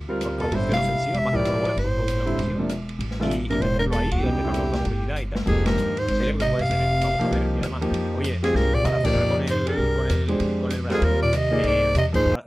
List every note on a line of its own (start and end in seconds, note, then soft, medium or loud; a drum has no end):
0.00 0.48 D2 medium
0.09 0.49 G3 medium
0.09 0.49 C4 medium
0.09 0.50 F4 medium
0.09 0.50 A#4 medium
0.21 cross-stick medium
0.21 hi-hat pedal medium
0.21 ride medium
0.40 0.55 F2 medium
0.40 0.56 A4 medium
0.40 ride soft
0.51 0.98 G1 medium
0.51 0.71 A2 medium
0.51 0.98 D3 medium
0.51 0.98 G3 medium
0.51 0.98 C4 soft
0.51 0.99 E4 medium
0.51 0.73 C5 medium
0.51 ride medium
0.72 1.16 C3 medium
0.72 1.19 F5 medium
0.72 snare medium
0.72 ride medium
0.83 hi-hat pedal soft
1.01 muted upright bass stroke soft
1.13 1.60 E1 medium
1.13 1.36 C3 medium
1.13 ride medium
1.17 1.37 E5 medium
1.32 1.76 A2 medium
1.32 1.73 F3 medium
1.32 1.74 E4 medium
1.32 1.74 G4 medium
1.32 1.73 A#4 medium
1.32 1.77 D5 medium
1.32 kick soft
1.45 cross-stick medium
1.45 hi-hat pedal medium
1.45 ride medium
1.64 muted upright bass stroke soft
1.64 ride soft
1.76 2.35 G1 medium
1.76 2.66 A2 medium
1.76 2.66 C5 medium
1.76 ride soft
2.08 hi-hat pedal medium
2.08 ride medium
2.25 2.36 D3 medium
2.25 2.36 G3 medium
2.25 2.37 C4 medium
2.25 2.37 E4 medium
2.25 ride soft
2.38 2.97 E1 medium
2.38 ride medium
2.58 2.68 C3 medium
2.58 2.68 F3 medium
2.58 2.69 A#3 medium
2.58 2.69 D4 medium
2.69 cross-stick medium
2.69 hi-hat pedal medium
2.69 ride medium
2.89 ride soft
2.99 3.58 A1 medium
2.99 ride medium
3.11 snare soft
3.20 3.30 E3 medium
3.20 3.30 A3 medium
3.20 3.30 D4 medium
3.20 3.30 F4 medium
3.20 snare soft
3.31 hi-hat pedal soft
3.31 ride medium
3.50 3.63 G2 medium
3.50 3.60 C3 medium
3.50 3.61 F3 medium
3.50 3.61 A#3 medium
3.50 3.61 D4 medium
3.50 3.63 A#4 medium
3.50 ride soft
3.60 4.19 E1 medium
3.60 3.79 A2 medium
3.60 3.79 C5 medium
3.60 ride soft
3.79 3.85 G2 medium
3.79 3.85 A#4 medium
3.88 4.08 E2 medium
3.88 4.10 A4 medium
3.92 cross-stick medium
3.92 hi-hat pedal medium
3.92 ride medium
4.09 5.10 E2 medium
4.09 5.12 G4 medium
4.09 kick medium
4.09 ride medium
4.22 4.82 C2 medium
4.22 4.40 C#3 medium
4.22 4.40 F#3 soft
4.22 4.41 B3 soft
4.22 4.41 D#4 medium
4.42 4.69 D3 medium
4.42 4.70 G3 soft
4.42 4.70 C4 soft
4.42 4.70 E4 medium
4.54 hi-hat pedal soft
4.54 ride medium
4.73 snare soft
4.73 ride soft
4.85 5.43 G1 medium
4.85 ride medium
5.16 hi-hat pedal soft
5.35 snare medium
5.46 5.75 F1 medium
5.46 5.65 F2 medium
5.46 5.92 F3 medium
5.46 5.93 A#3 medium
5.46 5.93 D#4 medium
5.46 5.93 G4 medium
5.46 5.66 G#4 medium
5.46 kick medium
5.46 crash medium
5.66 6.00 G2 medium
5.66 6.01 A#4 medium
5.66 snare medium
5.66 ride medium
5.77 6.06 D#2 medium
5.77 hi-hat pedal medium
5.97 6.29 G#2 medium
5.97 6.29 C5 medium
5.97 ride soft
6.08 6.55 G#1 medium
6.08 ride medium
6.40 6.62 C3 medium
6.40 6.63 D#5 medium
6.40 cross-stick medium
6.40 hi-hat pedal soft
6.40 ride medium
6.58 6.69 G1 medium
6.58 7.53 C3 medium
6.58 7.52 F5 medium
6.58 ride soft
6.70 7.16 F1 medium
6.70 ride medium
7.01 hi-hat pedal medium
7.01 ride medium
7.19 7.60 F3 medium
7.19 7.60 A#3 medium
7.19 7.61 D#4 medium
7.19 7.61 G4 medium
7.19 muted upright bass stroke soft
7.19 ride soft
7.31 7.60 C2 medium
7.31 ride medium
7.61 7.90 D#2 medium
7.61 cross-stick medium
7.61 hi-hat pedal medium
7.61 ride medium
7.81 8.22 F3 medium
7.81 8.22 A#3 medium
7.81 8.22 D#4 medium
7.81 8.22 G4 medium
7.81 ride soft
7.91 8.51 F2 medium
7.91 ride medium
8.24 hi-hat pedal medium
8.24 ride medium
8.43 8.55 F2 medium
8.43 8.83 C4 medium
8.43 8.84 F4 medium
8.43 8.83 G4 medium
8.43 8.84 G#4 medium
8.43 8.57 G#4 medium
8.43 snare soft
8.43 ride medium
8.54 8.83 C2 medium
8.54 8.76 G2 medium
8.54 8.76 A#4 loud
8.54 snare soft
8.74 8.85 A#2 medium
8.74 8.87 D5 medium
8.74 kick medium
8.84 9.14 D#2 medium
8.84 9.05 C3 medium
8.84 9.07 D#5 medium
8.84 cross-stick medium
8.84 hi-hat pedal medium
8.84 ride medium
9.03 9.35 A#2 medium
9.03 9.45 F3 medium
9.03 9.45 A#3 medium
9.03 9.45 D#4 medium
9.03 9.45 G4 medium
9.03 9.36 D5 loud
9.03 kick medium
9.03 crash medium
9.15 9.75 F2 medium
9.46 9.65 G#2 medium
9.46 hi-hat pedal medium
9.46 ride medium
9.50 9.67 C5 medium
9.65 10.24 G2 medium
9.65 10.07 D4 medium
9.65 10.07 G4 medium
9.65 10.07 G#4 medium
9.65 10.07 A#4 medium
9.65 10.25 A#4 medium
9.65 ride medium
9.78 10.07 C2 medium
10.10 10.38 E2 medium
10.10 cross-stick medium
10.10 hi-hat pedal medium
10.10 ride medium
10.28 10.68 G#3 medium
10.28 10.69 D4 medium
10.28 10.69 G4 medium
10.28 10.69 C5 medium
10.28 ride soft
10.40 10.99 F2 medium
10.40 ride medium
10.70 hi-hat pedal medium
10.70 ride medium
10.90 11.06 F2 medium
10.90 11.30 G3 medium
10.90 11.30 C4 medium
10.90 11.31 F4 medium
10.90 11.31 A#4 medium
10.90 snare soft
10.90 ride soft
10.94 11.06 G#4 medium
11.02 11.60 D#2 medium
11.02 11.22 D#2 medium
11.02 11.22 A#4 medium
11.02 ride medium
11.23 11.35 A#2 medium
11.23 11.37 D5 medium
11.33 11.66 C3 medium
11.33 11.69 D#5 medium
11.33 cross-stick medium
11.33 hi-hat pedal medium
11.33 ride medium
11.51 11.91 A#3 medium
11.51 11.92 D#4 medium
11.51 11.92 G#4 medium
11.51 11.92 D5 medium
11.63 11.92 C2 medium
11.63 11.95 G#2 medium
11.63 ride medium
11.67 11.96 D5 medium
11.95 12.23 E2 medium
11.95 12.04 C3 medium
11.95 12.06 D#5 medium
11.95 hi-hat pedal medium
11.95 ride medium
12.13 12.35 G#2 medium
12.13 12.35 F3 medium
12.13 12.35 A#3 medium
12.13 12.35 D#4 medium
12.13 12.35 G#4 medium
12.13 12.35 C5 loud
12.13 kick medium
12.13 crash medium
12.25 12.35 D#2 medium